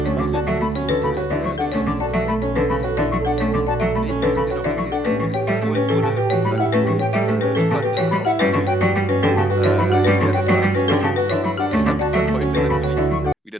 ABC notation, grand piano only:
X:1
M:3/4
L:1/16
Q:1/4=108
K:D
V:1 name="Grand piano"
C z F A z C A z F E z D | C z F A z C A z F E z D | C z F A z C A z F E z D | C z G A z C A z G F z E |
C z G A z C A z G F z E | C z F G z C G z F E z D | C z F G z C G z F E z D | C z F A z C A z F E z D |]